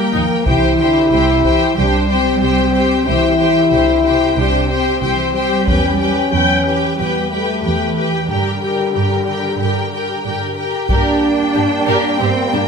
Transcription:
Already playing: G3 A#3 G4 A#4 G5
0.14 D#2 F3 D#4
0.46 C2 E3 E4 G4 C5 G5, taiko
0.78 D3 G4 C5 G5
1.11 C2 C3 G4 C5 G5
1.43 E3 G4 C5 G5, taiko
1.76 C2 G3 D4 G4 C5 G5
2.09 C4 G4 C5 G5
2.41 C2 G4 C5 G5
2.73 G4 C5 G5
3.05 C2 E3 E4 G4 C5 G5
3.39 G4 C5 G5
3.71 C2 D3 G4 C5 G5
4.04 C3 G4 C5 G5
4.37 C2 D4 G4 C5 G5
4.70 C4 G4 C5 G5
5.02 C2 E3 G4 C5 G5
5.35 G3 G4 C5 G5
5.67 E2 C#4 G4 B4 G5, taiko
5.99 G4 B4 G5
6.32 E2 F#3 B4 G5
6.65 E3 G4 B4 G5
6.98 E2 G3 B3 G4 B4 G5
7.30 A3 G4 B4 G5
7.63 E2 E3 G4 B4 G5
7.96 G4 B4 G5
8.29 G2 D3 G3 G4 A#4 G5
8.62 G4 A#4 G5
8.93 G2 G4 A#4 G5
9.26 G4 A#4 G5
9.59 G2 G4 A#4 G5
9.92 G4 G5
9.96 A#4
10.24 G2 G4 A#4 G5
10.56 G4 A#4 G5
10.89 G2 G3 A#3 D4 G4 A#4 G5, taiko
11.55 G2 D4 G4
11.87 G2 G4 A#4
12.20 G2 C4 G4
12.53 G2 A#3 D4 G4

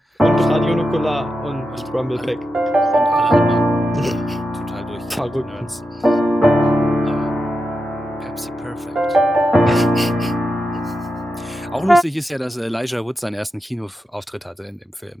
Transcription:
0.20 D2 A2 A3 D4 F4 D5
2.55 C5 F5
2.74 D5 G5
2.93 D5 A5
3.13 A5 D6
3.31 A#1 F2 A#3 D4 F4 D5
6.04 A#3 D4 F4 D5
6.42 D2 A2 A3 D4 F4 D5
8.96 C5 F5
9.15 D5 G5
9.35 D5 A5
9.53 A#1 F2 A#3 D4 F4 D5
11.90 F4

